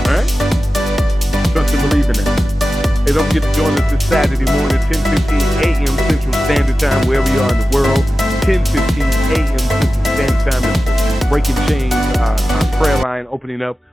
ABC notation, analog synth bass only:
X:1
M:4/4
L:1/16
Q:1/4=129
K:G
V:1 name="Analog synth bass" clef=bass
G,,,3 G,,,3 G,,,2 G,,,3 G,,,2 G,,,3 | G,,,3 G,,,3 G,,,2 G,,,3 G,,,2 G,,3 | G,,,3 G,,,3 G,,,2 G,,,3 G,,,2 G,,,3 | G,,,3 G,,,3 G,,,2 G,,,3 G,,,2 G,,3 |
G,,,3 G,,,3 G,,,2 G,,,3 G,,,2 G,,,3 | G,,,3 G,,,3 G,,,2 G,,,3 G,,,2 G,,,3 | G,,,3 G,,,3 G,,,2 G,,,3 G,,,2 G,,,3 |]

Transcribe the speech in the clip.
All right? Trust and believe in that. Hey, don't forget to join us this Saturday morning, 10:15 a.m. Central Standard Time, wherever you are in the world. 10:15 a.m. Central Standard Time is the Breaking Chains uh, our prayer line opening up